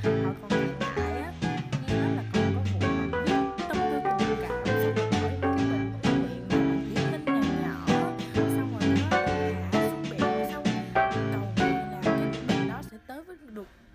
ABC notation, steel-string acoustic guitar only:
X:1
M:4/4
L:1/8
Q:"Swing" 1/4=130
K:Amix
V:1 name="Steel-string acoustic guitar"
[C,E,A,CG] z [C,E,A,CG] z [E,B,D^G] z [E,B,DG] z | [C,E,A,CG] z [C,E,A,CG] z [C,E,A,CG] z [C,E,A,CG] z | [D,A,=CFA] z [D,A,CFA] z [D,A,CFA] z [D,A,CFA] z | [C,E,A,CG] z [C,E,A,CG] z [C,E,A,CG] z [C,E,A,CG] z |
[E,B,DG] z [E,B,DG] z [C,E,A,CG] z [C,E,A,CG] z | [D,A,=CFA] z [D,A,CFA] z [D,A,CFA] z [D,A,CFA] z | [C,E,A,CG] z [C,E,A,CG] z [C,E,A,CG] z [C,E,A,CG] z |]